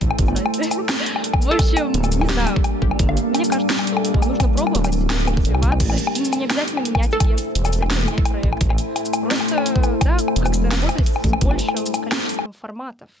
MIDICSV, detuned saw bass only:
0, 0, Header, 1, 2, 480
1, 0, Start_track
1, 0, Tempo, 350877
1, 257, Time_signature, 4, 2, 24, 8
1, 17045, End_track
2, 0, Start_track
2, 0, Title_t, "Detuned saw bass"
2, 0, Program_c, 0, 39
2, 17, Note_on_c, 0, 33, 97
2, 137, Note_off_c, 0, 33, 0
2, 258, Note_on_c, 0, 31, 100
2, 480, Note_off_c, 0, 31, 0
2, 2656, Note_on_c, 0, 26, 84
2, 3362, Note_off_c, 0, 26, 0
2, 3856, Note_on_c, 0, 31, 93
2, 3976, Note_off_c, 0, 31, 0
2, 4098, Note_on_c, 0, 31, 101
2, 4320, Note_off_c, 0, 31, 0
2, 6500, Note_on_c, 0, 26, 87
2, 7458, Note_on_c, 0, 36, 106
2, 7478, Note_off_c, 0, 26, 0
2, 7923, Note_off_c, 0, 36, 0
2, 7938, Note_on_c, 0, 33, 100
2, 8160, Note_off_c, 0, 33, 0
2, 10334, Note_on_c, 0, 28, 80
2, 11041, Note_off_c, 0, 28, 0
2, 11538, Note_on_c, 0, 33, 101
2, 11657, Note_off_c, 0, 33, 0
2, 11778, Note_on_c, 0, 33, 100
2, 12000, Note_off_c, 0, 33, 0
2, 14173, Note_on_c, 0, 28, 81
2, 14881, Note_off_c, 0, 28, 0
2, 15375, Note_on_c, 0, 33, 102
2, 15496, Note_off_c, 0, 33, 0
2, 15617, Note_on_c, 0, 31, 103
2, 15839, Note_off_c, 0, 31, 0
2, 17045, End_track
0, 0, End_of_file